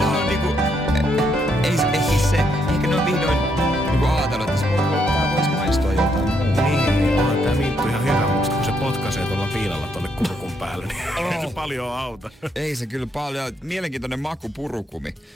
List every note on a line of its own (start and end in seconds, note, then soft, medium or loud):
0.00 0.25 G2 medium
0.00 0.12 D3 medium
0.00 0.12 G3 medium
0.00 0.40 G3 medium
0.00 0.12 B3 loud
0.00 0.27 D4 medium
0.00 0.11 G4 medium
0.00 0.11 B4 medium
0.13 0.28 B3 soft
0.13 0.27 G4 medium
0.13 0.55 G4 medium
0.13 0.29 C#5 medium
0.27 0.64 D2 medium
0.27 0.57 D3 medium
0.27 0.73 D4 medium
0.27 0.57 D5 medium
0.43 0.85 B3 medium
0.58 0.86 D3 medium
0.58 0.87 G3 medium
0.58 0.67 B3 medium
0.58 0.87 B3 medium
0.58 0.67 G4 loud
0.58 0.88 G4 medium
0.58 0.87 G4 medium
0.58 0.86 D5 medium
0.58 0.67 D5 loud
0.58 0.67 G5 medium
0.73 0.87 D4 medium
0.88 1.24 D2 medium
0.88 1.17 D3 medium
0.88 1.03 D4 medium
1.03 1.32 D4 medium
1.03 1.35 A4 loud
1.18 1.32 D3 loud
1.18 1.27 A3 medium
1.18 1.47 A3 medium
1.18 1.33 A3 medium
1.18 1.33 D4 loud
1.18 1.27 F#4 medium
1.18 1.32 F#4 loud
1.18 1.27 D5 loud
1.18 1.27 F#5 loud
1.33 1.62 D4 medium
1.33 1.48 D4 soft
1.33 1.47 F#4 medium
1.33 1.50 C5 loud
1.48 1.73 B1 medium
1.48 2.05 A2 medium
1.48 1.90 A3 medium
1.48 1.78 D5 medium
1.64 1.77 D4 medium
1.77 2.03 A1 medium
1.77 2.06 D3 medium
1.77 1.87 A3 loud
1.77 2.06 A3 medium
1.77 2.07 D4 medium
1.77 1.92 D4 medium
1.77 1.87 F#4 loud
1.77 2.07 F#4 loud
1.77 1.87 D5 medium
1.77 2.09 D5 medium
1.77 1.87 F#5 loud
1.94 2.08 D4 medium
2.08 2.44 G1 medium
2.08 2.65 G2 medium
2.08 2.38 G3 medium
2.08 2.38 B4 medium
2.24 2.65 D4 medium
2.38 2.66 D3 medium
2.38 2.66 G3 medium
2.38 3.28 G3 medium
2.38 2.47 B3 medium
2.38 2.67 B3 medium
2.38 2.47 G4 loud
2.38 2.67 G4 medium
2.38 2.47 D5 loud
2.38 2.47 G5 loud
2.54 2.98 G4 medium
2.67 3.04 D2 medium
2.67 2.96 D3 medium
2.67 3.10 D4 medium
2.83 3.25 B3 medium
2.83 3.11 B4 medium
2.97 3.26 D3 loud
2.97 3.26 G3 medium
2.97 3.07 B3 loud
2.97 3.26 B3 medium
2.97 3.07 G4 loud
2.97 3.73 G4 medium
2.97 3.27 G4 medium
2.97 3.07 D5 loud
2.97 3.07 G5 loud
3.13 3.28 D4 medium
3.13 3.29 C#5 medium
3.27 3.46 C2 medium
3.27 3.85 C3 medium
3.27 3.58 G3 medium
3.27 3.57 D5 medium
3.43 3.85 E4 medium
3.57 3.83 C2 medium
3.57 3.86 E3 medium
3.57 3.86 G3 medium
3.57 4.78 G3 medium
3.57 3.66 C4 loud
3.57 3.86 C4 medium
3.57 3.67 E4 medium
3.57 3.86 E4 loud
3.57 3.67 C5 loud
3.57 3.89 D5 medium
3.57 3.67 G5 loud
3.73 4.17 G4 medium
3.87 4.13 B1 medium
3.87 4.16 B2 medium
3.87 4.30 E4 medium
3.87 4.17 C5 medium
4.03 4.45 C4 medium
4.17 4.43 A1 medium
4.17 4.46 A2 medium
4.17 4.26 C4 medium
4.17 4.26 E4 medium
4.17 4.63 G4 medium
4.17 4.27 C5 medium
4.17 4.27 G5 loud
4.33 4.48 E4 medium
4.47 4.84 G1 medium
4.47 5.04 G2 loud
4.47 4.90 D4 medium
4.47 4.62 D5 medium
4.62 5.05 G4 medium
4.62 4.79 C5 medium
4.77 4.92 D3 medium
4.77 4.92 G3 medium
4.77 5.06 G3 medium
4.77 4.86 B3 medium
4.77 4.92 B3 medium
4.77 4.87 G4 medium
4.77 4.92 G4 loud
4.77 4.87 D5 loud
4.77 4.94 E5 medium
4.77 4.87 G5 loud
4.92 5.08 B3 medium
4.92 5.22 D4 medium
4.92 5.07 G4 medium
4.92 5.08 F#5 loud
5.06 5.44 D2 medium
5.06 5.36 D3 medium
5.06 5.50 G3 medium
5.06 5.59 G5 loud
5.23 5.52 D4 medium
5.37 5.52 D3 loud
5.37 5.52 G3 medium
5.37 5.46 B3 medium
5.37 5.52 B3 medium
5.37 5.46 G4 medium
5.37 5.67 G4 medium
5.37 5.51 G4 loud
5.37 5.47 D5 medium
5.37 5.47 G5 loud
5.52 5.67 B3 soft
5.52 5.67 D4 medium
5.52 5.67 G4 medium
5.67 6.04 C2 medium
5.67 6.24 C3 medium
5.67 6.87 E4 loud
5.97 6.11 E3 medium
5.97 6.12 G3 medium
5.97 6.04 G3 medium
5.97 6.06 C4 medium
5.97 6.12 C4 loud
5.97 6.04 C4 medium
5.97 6.06 E4 medium
5.97 6.11 E4 medium
5.97 6.05 E4 medium
5.97 6.06 C5 medium
5.97 6.07 G5 loud
6.12 6.27 C4 soft
6.12 6.26 E4 medium
6.27 6.64 G1 medium
6.27 6.84 G2 medium
6.27 6.41 E5 medium
6.42 6.59 G4 medium
6.56 6.71 E3 medium
6.56 6.72 G3 medium
6.56 6.64 G3 medium
6.56 6.66 C4 loud
6.56 6.72 C4 medium
6.56 6.64 C4 medium
6.56 6.66 E4 medium
6.56 6.71 E4 loud
6.56 6.64 E4 medium
6.56 6.72 C5 medium
6.56 6.66 C5 loud
6.56 6.67 G5 loud
6.72 6.87 C4 soft
6.72 6.86 E4 medium
6.72 6.89 E5 loud
6.87 7.24 G1 medium
6.87 7.44 G2 medium
6.87 8.03 D4 loud
6.87 7.01 D5 medium
7.02 7.19 C5 medium
7.17 7.32 D3 medium
7.17 7.32 G3 medium
7.17 7.24 G3 medium
7.17 7.26 B3 medium
7.17 7.32 B3 medium
7.17 7.24 B3 medium
7.17 7.25 D4 medium
7.17 7.26 G4 loud
7.17 7.32 G4 loud
7.17 7.32 B4 medium
7.17 7.26 D5 loud
7.17 7.27 G5 loud
7.33 7.48 B3 soft
7.33 7.47 G4 medium
7.33 7.49 A4 loud
7.47 7.84 D2 medium
7.47 7.76 D3 medium
7.47 7.62 B4 medium
7.62 7.71 G4 medium
7.77 7.92 D3 medium
7.77 7.92 G3 medium
7.77 7.84 G3 medium
7.77 7.86 B3 medium
7.77 7.92 B3 medium
7.77 7.85 B3 medium
7.77 7.85 D4 medium
7.77 7.86 G4 medium
7.77 7.92 G4 medium
7.77 7.87 D5 loud
7.77 7.87 G5 loud
7.93 8.08 B3 soft
7.93 8.07 G4 medium
8.07 11.95 G1 medium
8.07 11.99 G2 medium
8.07 11.99 B2 medium
8.07 11.99 D3 medium
8.07 11.95 G3 medium
8.07 11.99 G3 medium
8.07 11.98 B3 medium
8.07 11.96 B3 medium
8.07 12.00 B3 medium
8.07 11.94 D4 medium
8.07 11.24 G4 medium
8.07 11.99 G4 medium
8.07 12.00 G4 medium
8.07 11.99 D5 medium
8.07 11.99 G5 medium
8.12 11.97 D4 medium
8.12 11.98 G4 medium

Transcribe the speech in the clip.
Sehän on niinku, eh, ei, se- ei se. Ehkä ne on vihdoin niinku ajatellut, että se voi, voi, tämä voisi maistua joltain muulta. Niin, onhan tää minttu ihan hyvä, mutta sit kun se potkaisee tuolla viinalla tonne kurkun päälle, niin ei se paljon auta. Ei se kyllä paljon. Mielenkiintoinen maku purukumi